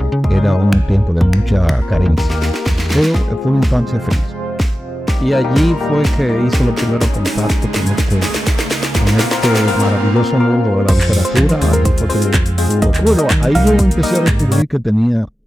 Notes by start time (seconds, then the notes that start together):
Already playing: G#3 C#4 D#4 G#4
0.12 C#3
0.24 G#3 C#4 D#4 G#4, kick
0.36 G#3 C#4 D#4 G#4
0.73 C2, finger snap, kick
1.21 A#1 A#3 C4 F4 A#4, kick
1.33 finger snap
1.69 finger snap, kick
1.81 A#3 C4 F4 A#4
1.93 G1
2.05 D2
2.18 D#2 A#3 D#4 G4 A#4, kick, snare
2.30 A#3 D#4 G4 A#4, snare
2.42 snare
2.54 snare
2.66 E2, kick, snare
2.78 snare
2.90 snare
3.02 snare
3.14 F2 C3 G#3 C4 F4 G#4 C5, kick, snare, riser
3.63 kick, snare
4.11 kick, snare
4.60 kick, snare
5.08 D#2 A#2 G3 A#3 D#4 G4 A#4, kick, snare
5.32 G3 A#3 D#4 A#4
5.44 G3 A#3 D#4 G4
5.56 G3 A#3 D#4 F4, kick, snare
5.80 G3 A#3 D#4 G4
6.05 kick, snare
6.29 G3 A#3 D#4 G4
6.53 G3 A#3 D#4 G4, kick, snare
6.77 snare
7.01 C#2 C#3 G#3 C#4 D#4 G#4, kick, snare, closed hi-hat, shaker
7.14 shaker
7.26 snare, open hi-hat, shaker
7.38 shaker
7.50 kick, snare, closed hi-hat, shaker
7.62 shaker
7.74 snare, open hi-hat, shaker
7.86 shaker
7.98 kick, snare, closed hi-hat, shaker
8.10 shaker
8.22 snare, open hi-hat, shaker
8.34 snare, shaker
8.47 kick, snare, closed hi-hat, shaker
8.58 snare, shaker
8.71 snare, open hi-hat, shaker
8.83 snare, shaker
8.95 A#2 A#3 C4 F4 A#4 F5, kick, snare, closed hi-hat, shaker
9.07 snare, shaker
9.19 A#3 C4 F4 A#4, snare, open hi-hat, shaker
9.31 A#3 C4 F4 A#4, snare, shaker
9.43 A#3 C4 F4 A#4, snare, closed hi-hat, shaker
9.55 snare, shaker
9.67 A#3 C4 F4 A#4, open hi-hat, shaker
9.80 shaker
10.16 A#3 C4 F4 A#4
10.40 A#3 C4 F4 A#4
10.88 F2 G#3 C4 F4 G#4 C5, kick, closed hi-hat, crash, shaker
11.01 clap, closed hi-hat, shaker
11.13 open hi-hat, shaker
11.25 C5, closed hi-hat, shaker
11.37 F3, kick, clap, closed hi-hat, shaker
11.49 C5, closed hi-hat, shaker
11.61 D#2 G#3 C4 F4 G#4 C5, open hi-hat, shaker
11.73 A#4, closed hi-hat, shaker
11.85 C5, kick, closed hi-hat, shaker
11.98 closed hi-hat, shaker
12.09 G#3 C4 F4 G#4 C5, open hi-hat, shaker
12.22 closed hi-hat, shaker
12.34 F2, kick, clap, closed hi-hat, shaker
12.46 closed hi-hat, shaker
12.58 G#3 C4 F4 G#4 C5, open hi-hat, shaker
12.70 closed hi-hat, shaker
12.82 D#2 G3 A#3 D#4 G4 A#4 D#5, kick, closed hi-hat, shaker
12.94 clap, closed hi-hat, shaker
13.07 open hi-hat, shaker
13.18 D#5, closed hi-hat, shaker
13.30 D#3, kick, clap, closed hi-hat, shaker
13.43 closed hi-hat, shaker
13.55 C2 G3 A#3 D#4 G4 A#4 F5, open hi-hat, shaker
13.67 closed hi-hat, shaker
13.79 kick, closed hi-hat, shaker
13.91 closed hi-hat, shaker
14.03 G3 A#3 D#4 G4 A#4 D#5, open hi-hat, shaker
14.15 closed hi-hat, shaker
14.27 G#2, kick, clap, closed hi-hat, shaker
14.39 closed hi-hat, shaker
14.51 G3 A#3 D#4 G4 C#5, open hi-hat, shaker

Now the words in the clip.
era un tiempo de mucha carencia. Pero fue una infancia feliz. Y allí fue que hizo los primeros contactos con este, con este maravilloso mundo de la literatura. Allí fue que le hubo. Bueno, ahí yo empecé a descubrir que tenía